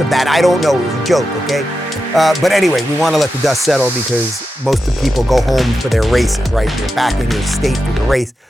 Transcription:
0.00 4.26 G2 medium
0.00 4.26 D3 medium
0.00 4.26 A#3 medium
0.00 4.26 G4 medium
0.00 riser medium
0.20 closed hi-hat medium
0.63 closed hi-hat medium
1.06 closed hi-hat medium
1.49 closed hi-hat medium
1.92 closed hi-hat medium
2.35 closed hi-hat medium
2.78 closed hi-hat medium
3.22 closed hi-hat medium
3.65 closed hi-hat medium
4.08 closed hi-hat medium
4.73 4.93 G1 loud
4.73 8.14 G3 medium
4.73 8.14 D4 medium
4.73 8.14 A#4 medium
4.73 8.14 G5 medium
4.73 kick loud
4.73 closed hi-hat medium
4.73 crash loud
4.94 5.57 G1 loud
5.05 closed hi-hat medium
5.16 closed hi-hat medium
5.38 finger snap medium
5.38 closed hi-hat medium
5.49 finger snap soft
5.59 5.79 A#1 loud
5.59 snare loud
5.59 clap medium
5.59 closed hi-hat medium
5.81 closed hi-hat medium
5.92 kick loud
5.92 closed hi-hat medium
6.02 6.22 D2 medium
6.02 snare medium
6.02 closed hi-hat medium
6.24 6.65 G1 medium
6.35 finger snap medium
6.45 kick loud
6.45 closed hi-hat medium
6.67 6.87 G1 loud
6.67 snare medium
6.78 closed hi-hat medium
6.89 closed hi-hat medium
7.10 7.52 G1 loud
7.10 closed hi-hat medium
7.21 finger snap soft
7.32 snare loud
7.32 clap medium
7.32 closed hi-hat medium
7.53 7.95 G1 medium
7.53 finger snap medium
7.53 closed hi-hat medium
7.64 closed hi-hat medium
7.75 closed hi-hat medium
7.97 8.14 A1 loud
7.97 finger snap soft

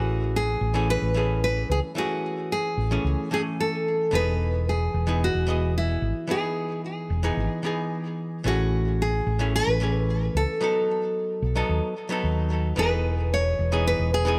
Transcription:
0.00 0.55 A1 medium
0.00 0.71 E3 medium
0.00 0.72 A3 medium
0.00 0.72 C#4 medium
0.00 0.37 F#4 loud
0.00 0.73 G#4 medium
0.36 0.86 G#4 medium
0.61 0.95 A1 medium
0.74 1.12 E3 medium
0.74 1.12 A3 medium
0.74 1.12 C#4 medium
0.74 1.13 G#4 medium
0.90 1.40 B4 loud
1.02 1.63 A1 medium
1.14 1.93 E3 medium
1.14 1.93 A3 medium
1.14 1.94 C#4 medium
1.14 1.94 G#4 medium
1.44 1.71 B4 loud
1.70 1.79 C#2 medium
1.70 1.79 G#4 medium
1.95 2.87 E3 medium
1.95 2.88 A3 medium
1.95 2.88 C#4 medium
1.95 2.53 F#4 medium
1.95 2.89 G#4 medium
2.52 3.29 G#4 medium
2.77 2.96 A1 medium
2.91 3.28 E3 medium
2.91 3.29 A3 medium
2.91 3.29 C#4 medium
2.91 3.29 G#4 medium
3.04 3.14 C#2 medium
3.31 4.09 E3 medium
3.31 4.10 A3 medium
3.31 4.10 C#4 medium
3.31 3.41 G#4 medium
3.31 4.11 G#5 medium
3.60 4.10 A4 medium
4.11 4.87 E1 medium
4.11 5.03 E3 medium
4.11 5.04 B3 medium
4.11 5.05 D#4 medium
4.11 5.05 G#4 medium
4.15 4.69 B4 loud
4.69 5.24 G#4 medium
4.94 5.28 E1 loud
5.07 5.44 E3 medium
5.07 5.45 B3 medium
5.07 5.45 D#4 medium
5.07 5.45 G#4 medium
5.24 5.77 F#4 medium
5.35 5.96 E1 medium
5.47 6.25 E3 medium
5.47 6.26 B3 medium
5.47 6.27 G#4 medium
5.47 6.26 D#5 medium
5.78 6.32 E4 medium
6.02 6.11 G#1 medium
6.27 7.20 E3 medium
6.27 7.20 B3 medium
6.27 7.21 D#4 medium
6.27 7.21 G#4 loud
6.27 6.81 G#4 medium
7.10 7.29 E1 medium
7.23 7.61 E3 medium
7.23 7.61 B3 medium
7.23 7.61 D#4 medium
7.23 7.62 G#4 medium
7.37 7.46 G#1 medium
7.63 8.41 E3 medium
7.63 8.42 B3 medium
7.63 8.43 D#4 medium
7.63 8.43 G#4 medium
8.44 9.20 A1 loud
8.44 9.36 E3 medium
8.44 9.37 A3 medium
8.44 9.37 C#4 medium
8.44 9.02 F#4 loud
8.44 9.38 G#4 medium
9.02 9.55 G#4 medium
9.27 9.60 A1 medium
9.39 9.77 E3 medium
9.39 9.77 A3 medium
9.39 9.78 C#4 medium
9.39 9.78 G#4 medium
9.56 10.32 B4 loud
9.67 10.28 A1 medium
9.80 10.58 E3 medium
9.80 10.59 A3 medium
9.80 10.59 C#4 medium
9.80 10.60 G#4 medium
10.35 10.44 C#2 medium
10.35 12.21 A4 medium
10.61 11.52 F#3 medium
10.61 11.53 B3 medium
10.61 11.53 D#4 medium
10.61 11.54 A4 loud
11.42 11.61 B1 medium
11.55 11.93 F#3 medium
11.55 11.93 B3 medium
11.55 11.94 D#4 medium
11.55 11.94 A4 loud
11.69 11.79 D#2 loud
12.09 12.74 F#3 medium
12.09 12.75 B3 medium
12.09 12.75 D#4 medium
12.09 12.76 A4 medium
12.24 12.71 D#2 medium
12.76 13.52 E1 loud
12.76 13.68 E3 medium
12.76 13.69 B3 medium
12.76 13.69 D#4 medium
12.76 13.70 G#4 loud
12.76 13.33 B4 loud
13.34 13.83 C#5 loud
13.59 13.93 E1 medium
13.72 14.09 E3 medium
13.72 14.10 B3 medium
13.72 14.10 D#4 medium
13.72 14.10 G#4 loud
13.87 14.12 B4 loud
13.99 14.38 E1 medium
14.14 14.38 G#4 medium
14.25 14.38 E3 medium
14.25 14.38 B3 medium
14.25 14.38 D#4 medium
14.25 14.38 G#4 loud

